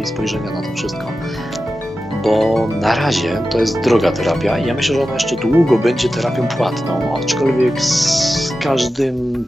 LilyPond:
<<
  \new Staff \with { instrumentName = "Violin" } { \time 3/4 \key b \minor \tempo 4 = 101 d'''16 r8. b''16 cis'''16 d'''16 e''16 d'''16 b''16 r8 | d'''16 r16 b''16 r16 b''16 cis'''16 d'''16 e''16 d'''16 b''16 r8 | d'''16 r16 b''16 r16 b''16 cis'''16 d'''16 e''16 d'''16 b''16 r8 | d'''16 r16 b''16 r16 b''16 cis'''16 d'''16 e''16 d'''16 b''16 r8 |
d'''16 r16 b''16 r16 b''16 cis'''16 d'''16 e''16 d'''16 b''16 r8 | }
  \new Staff \with { instrumentName = "Marimba" } { \time 3/4 \key b \minor b'16 r16 cis''16 d''16 cis''16 r16 e''16 cis''16 a'16 r16 d''16 cis''16 | a'16 r16 b'16 cis''16 b'16 r16 d''16 b'16 g'16 r16 cis''16 b'16 | a'16 r16 b'16 cis''16 b'16 r16 d''16 b'16 g'16 r16 cis''16 b'16 | b'16 r16 cis''16 d''16 cis''16 r16 e''16 cis''16 a'16 r16 d''16 cis''16 |
b'16 r16 cis''16 d''16 cis''16 r16 e''16 cis''16 a'16 r16 d''16 cis''16 | }
  \new Staff \with { instrumentName = "Grand piano" } { \time 3/4 \key b \minor r16 a'16 cis'16 d'16 r16 b'16 e'16 d'16 r16 cis'16 e'16 a'16 | r16 a'16 cis'16 d'16 r16 b'16 e'16 d'16 r16 cis'16 e'16 a'16 | r16 a'16 cis'16 d'16 r16 b'16 e'16 d'16 r16 cis'16 e'16 a'16 | r16 a'16 cis'16 d'16 r16 b'16 e'16 d'16 r16 cis'16 e'16 a'16 |
r16 a'16 cis'16 d'16 r16 b'16 e'16 d'16 r16 cis'16 e'16 a'16 | }
  \new Staff \with { instrumentName = "French horn" } { \time 3/4 \key b \minor d'2~ d'8. r16 | e'2.~ | e'2~ e'8. r16 | d'2.~ |
d'2~ d'8. r16 | }
  \new Staff \with { instrumentName = "Harp" } { \time 3/4 \key b \minor <d e fis a b>16 fis16 d8 b16 e16 b8 e16 b16 a8 | b16 g16 d8 b16 e16 b8 e16 b16 a8 | b16 g16 d8 b16 e16 b8 e16 b16 a8 | b16 fis16 d8 b16 e16 b8 e16 b16 a8 |
b16 fis16 d8 b16 e16 b8 e16 b16 a8 | }
  \new Staff \with { instrumentName = "Bass clarinet" } { \clef bass \time 3/4 \key b \minor b,2. | g,2.~ | g,2. | b,2.~ |
b,2. | }
>>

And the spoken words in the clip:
i spojrzenia na to wszystko bo na razie to jest droga terapia i ja myślę, że ona jeszcze długo będzie terapią płatną, aczkolwiek z każdym